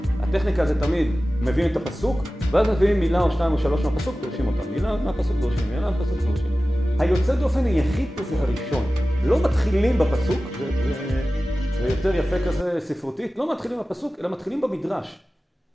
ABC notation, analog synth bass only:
X:1
M:4/4
L:1/16
Q:"Swing 16ths" 1/4=76
K:Bbmix
V:1 name="Analog synth bass" clef=bass
B,,,8 z2 A,,, z B,,,4- | B,,,4 z2 B,,, z F,,,2 B,,,4- B,,, D,, | C,,8 z2 B,,, z C,,4- | C,,4 z2 C,, z G,,,2 G,,,2 G,,,4 |]